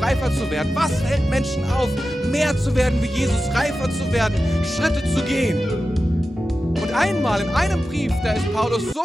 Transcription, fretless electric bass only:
0.25 0.36 C#2 medium
0.51 muted fretless electric bass stroke soft
0.64 0.87 F2 medium
0.91 1.14 G#1 medium
1.17 1.40 C#2 medium
1.58 1.69 F#2 medium
1.84 1.95 C#2 medium
2.11 muted fretless electric bass stroke soft
2.24 2.47 F2 loud
2.51 2.74 G#1 medium
2.78 3.01 C#2 medium
3.18 3.29 F#2 medium
3.45 3.56 C#2 medium
3.71 muted fretless electric bass stroke soft
3.83 4.07 F2 medium
4.10 4.33 G#1 medium
4.37 4.60 E2 medium
4.77 4.89 A2 medium
5.04 5.15 E2 medium
5.30 muted fretless electric bass stroke soft
5.43 5.66 G#2 medium
5.70 5.93 B1 medium
5.97 6.20 E2 loud
6.37 6.48 A2 medium
6.63 6.75 E2 medium
6.90 muted fretless electric bass stroke soft
7.02 7.26 G#2 medium
7.30 7.53 B1 medium
7.57 7.80 E2 medium
7.96 8.08 A2 medium
8.23 8.34 E2 medium
8.35 8.47 F#2 loud
8.49 muted fretless electric bass stroke soft
8.62 8.86 A#2 loud
8.89 8.93 C#2 medium

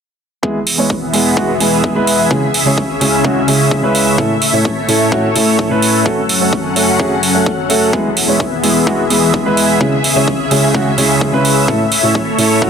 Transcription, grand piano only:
0.43 0.56 G#3 medium
0.43 0.56 B3 medium
0.43 0.57 E4 medium
0.43 0.57 G#4 medium
0.78 0.91 G#3 medium
0.78 0.92 B3 medium
0.78 0.92 E4 medium
0.78 0.92 C#5 medium
1.13 1.34 G#3 medium
1.13 1.34 B3 medium
1.13 1.34 E4 medium
1.13 1.34 G#4 medium
1.36 1.50 G#3 medium
1.36 1.50 B3 medium
1.36 1.50 E4 medium
1.36 1.50 F#4 medium
1.60 1.93 G#3 medium
1.60 1.93 B3 medium
1.60 1.93 E4 medium
1.60 1.93 G#4 medium
1.95 2.28 G#3 medium
1.95 2.28 B3 medium
1.95 2.28 E4 medium
1.95 2.28 B4 medium
2.30 2.44 C#3 medium
2.30 2.44 G#3 medium
2.30 2.44 C#4 medium
2.30 2.44 E4 medium
2.30 2.44 G#4 medium
2.65 2.79 C#3 medium
2.65 2.79 G#3 medium
2.65 2.79 C#4 medium
2.65 2.79 E4 medium
2.65 2.79 C#5 medium
3.00 3.21 C#3 medium
3.00 3.22 G#3 medium
3.00 3.22 C#4 medium
3.00 3.22 E4 medium
3.00 3.22 G#4 medium
3.24 3.37 C#3 medium
3.24 3.38 G#3 medium
3.24 3.38 C#4 medium
3.24 3.38 E4 medium
3.24 3.38 F#4 medium
3.47 3.80 C#3 medium
3.47 3.80 G#3 medium
3.47 3.80 C#4 medium
3.47 3.80 E4 medium
3.47 3.81 G#4 medium
3.82 4.15 C#3 medium
3.82 4.15 G#3 medium
3.82 4.15 C#4 medium
3.82 4.16 E4 medium
3.82 4.16 B4 medium
4.18 4.31 A2 medium
4.18 4.31 A3 medium
4.18 4.31 C#4 medium
4.18 4.32 E4 medium
4.18 4.32 A4 medium
4.53 4.66 A2 medium
4.53 4.66 A3 medium
4.53 4.67 C#4 medium
4.53 4.67 E4 medium
4.53 4.67 C#5 medium
4.88 5.09 A2 medium
4.88 5.09 A3 medium
4.88 5.09 C#4 medium
4.88 5.09 E4 medium
4.88 5.09 A4 medium
5.11 5.25 A2 medium
5.11 5.25 A3 medium
5.11 5.25 C#4 medium
5.11 5.25 E4 medium
5.11 5.25 F#4 medium
5.35 5.67 A2 medium
5.35 5.68 A3 medium
5.35 5.68 C#4 medium
5.35 5.68 E4 medium
5.35 5.68 A4 medium
5.70 6.03 A2 medium
5.70 6.03 A3 medium
5.70 6.03 C#4 medium
5.70 6.03 E4 medium
5.70 6.03 B4 medium
6.05 6.19 A3 medium
6.05 6.19 C#4 medium
6.05 6.19 F#4 medium
6.05 6.19 A4 medium
6.40 6.54 A3 medium
6.40 6.54 C#4 medium
6.40 6.54 F#4 medium
6.40 6.54 C#5 medium
6.75 6.96 A3 medium
6.75 6.97 C#4 medium
6.75 6.97 F#4 medium
6.75 6.97 A4 medium
6.99 7.12 A3 medium
6.99 7.13 C#4 medium
6.99 7.13 F#4 medium
6.99 7.13 G#4 medium
7.34 7.48 A3 medium
7.34 7.48 C#4 medium
7.34 7.48 F#4 medium
7.34 7.48 A4 medium
7.69 7.90 A3 medium
7.69 7.90 C#4 medium
7.69 7.91 F#4 medium
7.69 7.91 A4 medium
7.93 8.06 G#3 medium
7.93 8.06 B3 medium
7.93 8.07 E4 medium
7.93 8.07 G#4 medium
8.28 8.41 G#3 medium
8.28 8.41 B3 medium
8.28 8.42 E4 medium
8.28 8.42 C#5 medium
8.63 8.84 G#3 medium
8.63 8.84 B3 medium
8.63 8.84 E4 medium
8.63 8.84 G#4 medium
8.86 9.00 G#3 medium
8.86 9.00 B3 medium
8.86 9.00 E4 medium
8.86 9.00 F#4 medium
9.10 9.42 G#3 medium
9.10 9.43 B3 medium
9.10 9.43 E4 medium
9.10 9.43 G#4 medium
9.45 9.78 G#3 medium
9.45 9.78 B3 medium
9.45 9.78 E4 medium
9.45 9.78 B4 medium
9.80 9.94 C#3 medium
9.80 9.94 G#3 medium
9.80 9.94 C#4 medium
9.80 9.94 E4 medium
9.80 9.94 G#4 medium
10.15 10.29 C#3 medium
10.15 10.29 G#3 medium
10.15 10.29 C#4 medium
10.15 10.29 E4 medium
10.15 10.29 C#5 medium
10.50 10.71 C#3 medium
10.50 10.72 G#3 medium
10.50 10.72 C#4 medium
10.50 10.72 E4 medium
10.50 10.72 G#4 medium
10.74 10.87 C#3 medium
10.74 10.88 G#3 medium
10.74 10.88 C#4 medium
10.74 10.88 E4 medium
10.74 10.88 F#4 medium
10.97 11.30 C#3 medium
10.97 11.30 G#3 medium
10.97 11.30 C#4 medium
10.97 11.30 E4 medium
10.97 11.31 G#4 medium
11.32 11.65 C#3 medium
11.32 11.65 G#3 medium
11.32 11.65 C#4 medium
11.32 11.66 E4 medium
11.32 11.66 B4 medium
11.68 11.81 A2 medium
11.68 11.81 A3 medium
11.68 11.81 C#4 medium
11.68 11.82 E4 medium
11.68 11.82 A4 medium
12.03 12.16 A2 medium
12.03 12.16 A3 medium
12.03 12.17 C#4 medium
12.03 12.17 E4 medium
12.03 12.17 C#5 medium
12.38 12.59 A2 medium
12.38 12.59 A3 medium
12.38 12.59 C#4 medium
12.38 12.59 E4 medium
12.38 12.59 A4 medium
12.61 12.69 A2 medium
12.61 12.69 A3 medium
12.61 12.69 C#4 medium
12.61 12.69 E4 medium
12.61 12.69 F#4 medium

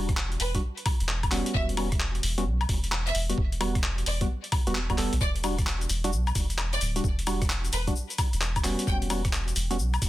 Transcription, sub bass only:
0.00 0.37 E1 loud
0.40 0.59 E1 loud
1.00 1.28 E1 medium
1.32 1.42 E1 medium
1.54 2.20 E1 loud
2.23 2.48 E1 loud
2.46 2.65 B1 loud
2.69 3.11 E1 medium
3.15 3.33 E1 loud
3.38 4.03 E1 loud
4.06 4.25 E1 loud
4.67 4.89 E1 medium
4.90 4.96 E1 medium
4.98 5.09 E1 loud
5.13 5.19 B1 loud
5.21 5.86 E1 loud
5.89 6.14 E1 medium
6.12 6.31 B1 loud
6.35 6.78 E1 medium
6.81 7.00 D1 loud
7.04 7.69 E1 loud
7.73 7.91 E1 medium
8.33 8.61 E1 medium
8.64 8.75 E1 loud
8.87 9.53 E1 loud
9.56 9.80 E1 medium
9.79 9.98 B1 loud
10.02 10.08 E1 medium

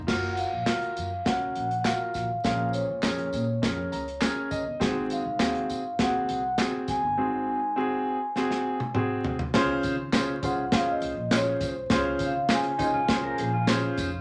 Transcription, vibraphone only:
0.33 0.39 F#5 medium
0.38 1.29 F5 medium
1.25 1.74 F#5 loud
1.80 1.86 F#5 medium
1.85 2.40 F5 loud
2.44 2.68 F5 loud
2.69 2.75 C5 medium
2.73 3.01 C#5 medium
5.12 6.03 F5 medium
6.01 6.55 F#5 loud
6.89 8.92 G#5 loud
10.45 10.72 F#5 medium
10.75 10.88 F5 medium
10.91 11.35 D#5 medium
11.35 11.64 C#5 medium
11.64 11.93 C5 medium
11.95 12.23 C#5 loud
12.25 12.53 F5 medium
12.54 13.67 G#5 loud

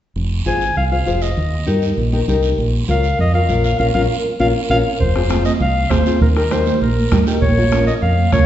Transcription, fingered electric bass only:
0.16 0.40 F1 medium
0.46 0.70 G#1 medium
0.77 1.01 C2 medium
1.07 1.31 F1 medium
1.37 1.61 D#2 medium
1.68 1.92 G2 medium
1.98 2.22 A#1 medium
2.28 2.52 C2 medium
2.58 2.82 A#1 medium
2.88 3.13 C#2 medium
3.19 3.43 F2 loud
3.49 3.73 A#1 medium
3.79 3.91 A#1 medium
3.94 4.06 A#1 medium
4.40 4.51 A#1 medium
4.70 4.81 A#1 medium
5.00 5.49 F1 loud
5.60 5.85 C2 loud
5.91 6.03 G#1 medium
6.21 6.70 D#2 loud
6.82 7.06 A#1 medium
7.12 7.24 G2 medium
7.42 7.90 A#1 loud
8.02 8.27 F2 medium
8.33 8.45 C#2 medium

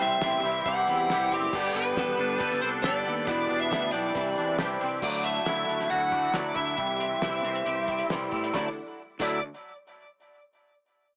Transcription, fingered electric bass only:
0.02 0.20 C2 medium
0.21 0.40 A1 medium
0.43 0.62 C2 medium
0.66 0.85 C2 loud
0.87 1.06 E2 medium
1.09 1.28 C2 loud
1.31 1.50 F#1 loud
1.53 1.72 G1 loud
1.74 1.93 G1 medium
1.97 2.16 E1 medium
2.18 2.37 G1 medium
2.40 2.59 G1 loud
2.63 2.82 C2 medium
2.86 3.04 G1 medium
3.08 3.29 D#2 loud
3.28 3.47 E1 medium
3.51 3.69 E1 medium
3.72 3.90 D2 medium
3.94 4.13 B1 medium
4.15 4.34 C2 loud
4.39 4.57 E2 medium
4.61 4.79 C2 medium
4.82 5.00 C2 medium
5.03 5.38 D2 medium
5.47 5.65 D2 medium
5.69 5.87 D2 medium
5.91 6.26 D2 medium
6.36 6.53 D2 medium
6.56 6.74 D2 medium
6.79 7.14 C2 medium
7.23 7.40 C2 medium
7.44 7.62 C2 medium
7.66 8.02 C2 medium
8.10 8.28 C2 medium
8.33 8.50 A2 medium
8.54 8.66 D2 medium
9.20 9.40 D2 loud

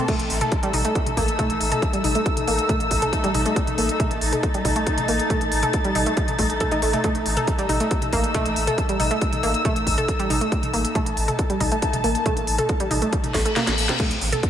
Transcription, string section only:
0.00 14.00 A3 medium
0.00 14.00 A4 medium
0.00 0.31 E5 medium
0.00 0.70 A5 medium
0.18 14.00 D#4 medium
0.68 4.18 E6 medium
4.16 7.66 A6 medium
7.63 11.13 E6 medium
11.11 14.02 A5 medium

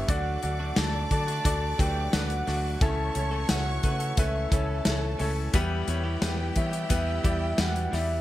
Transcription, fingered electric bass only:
0.09 0.36 D2 loud
0.44 0.71 D2 medium
0.77 1.05 D2 loud
1.11 1.39 D3 medium
1.45 1.73 D2 loud
1.79 2.07 D2 medium
2.13 2.41 D2 loud
2.48 2.75 D2 medium
2.81 3.09 C#2 loud
3.16 3.43 C#2 medium
3.50 3.77 C#2 loud
3.84 4.11 C#3 loud
4.18 4.45 C#2 loud
4.52 4.79 C#2 loud
4.86 5.14 C#2 loud
5.20 5.48 C#2 loud
5.54 5.82 E2 loud
5.88 6.16 E2 loud
6.22 6.50 E2 loud
6.56 6.84 E3 medium
6.90 7.18 E2 loud
7.25 7.52 E2 loud
7.58 7.86 E2 loud
7.93 8.20 E2 medium

